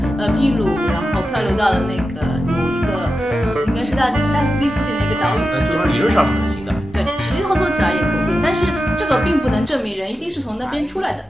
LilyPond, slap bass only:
\new Staff \with { instrumentName = "Slap bass" } { \clef bass \time 4/4 \key c \dorian \tempo 4 = 124 c,16 r16 a,,4 r16 c,16 r16 a,,16 r16 c16 c,16 r16 bes,,16 r16 | bes,,16 r16 f,,4 r16 bes,,16 r16 f,,16 r16 bes,16 bes,,16 r16 bes,,16 r16 | bes,,16 r16 aes,,4 r16 bes,,16 r16 aes,,16 r16 bes,16 bes,,16 r16 bes,,16 r16 | bes,,16 r16 d,4 r16 bes,,16 r16 d,16 r16 bes,16 bes,,16 r16 bes,,16 r16 |
c,16 r16 a,,4 r16 c,16 r16 a,,16 r16 c16 c,16 r16 bes,,16 r16 | }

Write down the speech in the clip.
呃，秘鲁，然后漂流到了那个某一个，应该是大大溪地附近的一个岛屿。那就说理论上是可行的。对，实际操作起来也可行，但是这个并不能证明人一定是从那边出来的。